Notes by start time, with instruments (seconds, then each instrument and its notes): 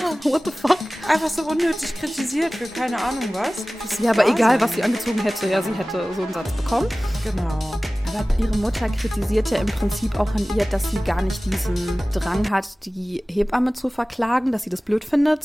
Already playing: riser
0.11 synth arpeggio sound A3, closed hi-hat, tambourine
0.22 open hi-hat
0.34 synth arpeggio sound G#4, closed hi-hat, tambourine
0.45 synth arpeggio sound G#3, closed hi-hat, tambourine
0.57 closed hi-hat, tambourine
0.68 synth arpeggio sound E4, clap, open hi-hat
0.80 synth arpeggio sound A3, closed hi-hat, tambourine
0.91 clap, closed hi-hat, tambourine
1.03 synth arpeggio sound G#4, closed hi-hat, tambourine
1.14 synth arpeggio sound G#3, open hi-hat
1.26 closed hi-hat, tambourine
1.38 synth arpeggio sound E4, closed hi-hat, tambourine
1.50 synth arpeggio sound A3, closed hi-hat, tambourine
1.61 clap, open hi-hat
1.73 synth arpeggio sound G#4, closed hi-hat, tambourine
1.84 synth arpeggio sound G#3, clap, closed hi-hat, tambourine
1.96 closed hi-hat, tambourine
2.07 synth arpeggio sound E4, open hi-hat
2.19 synth arpeggio sound A3, clap, closed hi-hat, tambourine
2.30 closed hi-hat, tambourine
2.42 synth arpeggio sound G#4, closed hi-hat, tambourine
2.53 synth arpeggio sound G#3, clap, open hi-hat
2.65 closed hi-hat, tambourine
2.76 synth arpeggio sound E4, clap, closed hi-hat, tambourine
2.88 synth arpeggio sound A3, closed hi-hat, tambourine
2.99 clap, open hi-hat
3.11 synth arpeggio sound G#4, closed hi-hat, tambourine
3.22 synth arpeggio sound G#3, clap, closed hi-hat, tambourine
3.34 closed hi-hat, tambourine
3.45 synth arpeggio sound E4, clap, open hi-hat
3.57 synth arpeggio sound A3, closed hi-hat, tambourine
3.68 clap, closed hi-hat, tambourine
3.80 synth arpeggio sound G#4, closed hi-hat, tambourine
3.91 synth arpeggio sound G#3, clap, open hi-hat
4.03 closed hi-hat, tambourine
4.15 synth arpeggio sound E4, clap, closed hi-hat, tambourine
4.27 synth arpeggio sound A3, closed hi-hat, tambourine
4.38 clap, open hi-hat
4.50 synth arpeggio sound G#4, closed hi-hat, tambourine
4.61 synth arpeggio sound G#3, clap, closed hi-hat, tambourine
4.73 clap, closed hi-hat, tambourine
4.84 synth arpeggio sound E4, clap, open hi-hat
4.96 synth arpeggio sound A3, clap, closed hi-hat, tambourine
5.07 clap, closed hi-hat, tambourine
5.19 synth arpeggio sound G#4, clap, closed hi-hat, tambourine
5.30 synth arpeggio sound G#3, clap, open hi-hat
5.42 clap, open hi-hat, tambourine
5.53 synth arpeggio sound E4
5.65 synth arpeggio sound A3
5.88 synth arpeggio sound G#4
5.99 synth arpeggio sound G#3
6.22 synth arpeggio sound E4
6.34 synth arpeggio sound A3
6.45 synth arpeggio sound G#3, kick, closed hi-hat, mid tom, crash, tambourine
6.57 sub bass G#1, closed hi-hat, tambourine
6.68 synth arpeggio sound E4, open hi-hat, tambourine
6.80 sub bass G#1, synth arpeggio sound A3, closed hi-hat, mid tom, tambourine
6.91 kick, clap, closed hi-hat, tambourine
7.03 sub bass G#1, synth arpeggio sound G#4, closed hi-hat, tambourine
7.15 sub bass G#1, synth arpeggio sound G#3, mid tom, open hi-hat, tambourine
7.27 sub bass G#1, closed hi-hat, tambourine
7.38 synth arpeggio sound E4, kick, closed hi-hat, tambourine
7.50 sub bass G#1, synth arpeggio sound A3, closed hi-hat, mid tom, tambourine
7.61 open hi-hat, tambourine
7.73 sub bass G#1, synth arpeggio sound G#4, closed hi-hat, tambourine
7.84 synth arpeggio sound G#3, kick, clap, closed hi-hat, mid tom, tambourine
7.96 sub bass G#1, closed hi-hat
8.07 synth arpeggio sound E4, open hi-hat, tambourine
8.19 sub bass G#1, synth arpeggio sound A3, closed hi-hat, mid tom, tambourine
8.30 kick, closed hi-hat, tambourine
8.42 sub bass G#1, synth arpeggio sound G#4, closed hi-hat, tambourine
8.53 synth arpeggio sound G#3, mid tom, open hi-hat, tambourine
8.65 sub bass G#1, closed hi-hat, tambourine
8.76 synth arpeggio sound E4, kick, clap, closed hi-hat, tambourine
8.88 sub bass G#1, synth arpeggio sound A3, closed hi-hat, mid tom, tambourine
8.99 sub bass G#1, clap, open hi-hat, tambourine
9.11 sub bass G#1, synth arpeggio sound G#4, closed hi-hat, tambourine
9.22 synth arpeggio sound G#3, kick, closed hi-hat, mid tom, tambourine
9.34 sub bass G#1, closed hi-hat, tambourine
9.45 synth arpeggio sound E4, open hi-hat, tambourine
9.57 sub bass G#1, synth arpeggio sound A3, closed hi-hat, mid tom, tambourine
9.68 kick, clap, closed hi-hat, tambourine
9.80 sub bass G#1, synth arpeggio sound G#4, closed hi-hat
9.91 synth arpeggio sound G#3, mid tom, open hi-hat, tambourine
10.03 sub bass G#1, closed hi-hat, tambourine
10.15 synth arpeggio sound E4, kick, closed hi-hat, tambourine
10.27 sub bass G#1, synth arpeggio sound A3, closed hi-hat, mid tom, tambourine
10.38 open hi-hat, tambourine
10.50 sub bass G#1, synth arpeggio sound G#4, closed hi-hat, tambourine
10.61 synth arpeggio sound G#3, kick, clap, closed hi-hat, mid tom, tambourine
10.73 sub bass G#1, closed hi-hat, tambourine
10.84 sub bass G#1, synth arpeggio sound E4, open hi-hat, tambourine
10.96 sub bass G#1, synth arpeggio sound A3, closed hi-hat, mid tom, tambourine
11.07 kick, closed hi-hat, tambourine
11.19 sub bass G#1, synth arpeggio sound G#4, closed hi-hat, tambourine
11.30 synth arpeggio sound G#3, mid tom, open hi-hat, tambourine
11.42 sub bass G#1, closed hi-hat, tambourine
11.53 synth arpeggio sound E4, kick, clap, closed hi-hat, tambourine
11.65 sub bass G#1, synth arpeggio sound A3, closed hi-hat, mid tom
11.76 open hi-hat, tambourine
11.88 sub bass G#1, synth arpeggio sound G#4, closed hi-hat, tambourine
11.99 synth arpeggio sound G#3, kick, closed hi-hat, mid tom, tambourine
12.11 sub bass G#1, closed hi-hat, tambourine
12.22 synth arpeggio sound E4, open hi-hat, tambourine
12.34 sub bass G#1, synth arpeggio sound A3, closed hi-hat, mid tom, tambourine
12.45 kick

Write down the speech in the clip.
Ja. What the fuck? Einfach so unnötig kritisiert für keine Ahnung was. Fürs Ja, aber egal, Dasein. was sie angezogen hätte. Ja, sie hätte so einen Satz bekommen. Genau. Aber ihre Mutter kritisiert ja im Prinzip auch an ihr, dass sie gar nicht diesen Drang hat, die Hebamme zu verklagen, dass sie das blöd findet.